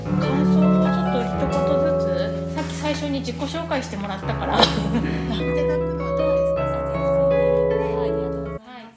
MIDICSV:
0, 0, Header, 1, 2, 480
1, 0, Start_track
1, 0, Key_signature, 4, "major"
1, 0, Tempo, 859599
1, 838, Time_signature, 6, 3, 24, 8
1, 839, Tempo, 903614
1, 2279, Key_signature, 4, "minor"
1, 2279, Tempo, 785340
1, 3239, Tempo, 764331
1, 4996, End_track
2, 0, Start_track
2, 0, Title_t, "Harp"
2, 0, Program_c, 0, 46
2, 0, Note_on_c, 0, 33, 52
2, 0, Note_on_c, 0, 52, 44
2, 0, Note_on_c, 0, 59, 45
2, 0, Note_on_c, 0, 61, 44
2, 0, Note_on_c, 0, 73, 58
2, 0, Note_on_c, 0, 76, 80
2, 0, Note_on_c, 0, 83, 84
2, 29, Note_on_c, 0, 38, 48
2, 49, Note_on_c, 0, 54, 42
2, 73, Note_on_c, 0, 60, 43
2, 90, Note_off_c, 0, 33, 0
2, 98, Note_on_c, 0, 64, 45
2, 102, Note_off_c, 0, 52, 0
2, 113, Note_off_c, 0, 59, 0
2, 124, Note_on_c, 0, 74, 74
2, 125, Note_off_c, 0, 61, 0
2, 131, Note_on_c, 0, 69, 53
2, 136, Note_off_c, 0, 83, 0
2, 144, Note_off_c, 0, 73, 0
2, 339, Note_off_c, 0, 76, 0
2, 345, Note_on_c, 0, 76, 64
2, 354, Note_on_c, 0, 72, 47
2, 474, Note_off_c, 0, 76, 0
2, 475, Note_on_c, 0, 80, 69
2, 480, Note_on_c, 0, 76, 52
2, 588, Note_on_c, 0, 78, 64
2, 591, Note_off_c, 0, 74, 0
2, 597, Note_on_c, 0, 74, 50
2, 679, Note_off_c, 0, 80, 0
2, 741, Note_on_c, 0, 40, 45
2, 768, Note_on_c, 0, 56, 34
2, 793, Note_on_c, 0, 61, 34
2, 816, Note_off_c, 0, 38, 0
2, 818, Note_on_c, 0, 66, 37
2, 831, Note_off_c, 0, 76, 0
2, 838, Note_off_c, 0, 60, 0
2, 838, Note_on_c, 0, 76, 60
2, 845, Note_on_c, 0, 73, 48
2, 860, Note_off_c, 0, 72, 0
2, 861, Note_off_c, 0, 74, 0
2, 866, Note_off_c, 0, 69, 0
2, 2159, Note_off_c, 0, 54, 0
2, 2206, Note_off_c, 0, 64, 0
2, 2249, Note_off_c, 0, 40, 0
2, 2285, Note_on_c, 0, 37, 49
2, 2529, Note_on_c, 0, 52, 36
2, 2732, Note_off_c, 0, 78, 0
2, 2757, Note_off_c, 0, 66, 0
2, 2764, Note_on_c, 0, 66, 41
2, 2928, Note_off_c, 0, 56, 0
2, 2956, Note_off_c, 0, 61, 0
2, 2997, Note_on_c, 0, 63, 42
2, 3002, Note_on_c, 0, 71, 68
2, 3004, Note_off_c, 0, 76, 0
2, 3013, Note_off_c, 0, 73, 0
2, 3253, Note_on_c, 0, 64, 40
2, 3373, Note_on_c, 0, 73, 62
2, 3484, Note_off_c, 0, 63, 0
2, 3490, Note_on_c, 0, 63, 39
2, 3495, Note_on_c, 0, 75, 65
2, 3719, Note_off_c, 0, 37, 0
2, 3726, Note_on_c, 0, 37, 48
2, 3734, Note_on_c, 0, 76, 67
2, 3744, Note_off_c, 0, 66, 0
2, 3744, Note_off_c, 0, 71, 0
2, 3746, Note_off_c, 0, 52, 0
2, 3746, Note_off_c, 0, 63, 0
2, 3747, Note_off_c, 0, 75, 0
2, 3958, Note_off_c, 0, 73, 0
2, 3964, Note_on_c, 0, 52, 41
2, 3967, Note_on_c, 0, 73, 61
2, 4195, Note_on_c, 0, 71, 73
2, 4198, Note_on_c, 0, 68, 45
2, 4441, Note_on_c, 0, 61, 42
2, 4446, Note_on_c, 0, 69, 62
2, 4611, Note_off_c, 0, 71, 0
2, 4672, Note_off_c, 0, 64, 0
2, 4680, Note_on_c, 0, 64, 43
2, 4908, Note_off_c, 0, 61, 0
2, 4916, Note_on_c, 0, 61, 42
2, 4996, Note_off_c, 0, 37, 0
2, 4996, Note_off_c, 0, 52, 0
2, 4996, Note_off_c, 0, 61, 0
2, 4996, Note_off_c, 0, 64, 0
2, 4996, Note_off_c, 0, 68, 0
2, 4996, Note_off_c, 0, 69, 0
2, 4996, Note_off_c, 0, 73, 0
2, 4996, Note_off_c, 0, 76, 0
2, 4996, End_track
0, 0, End_of_file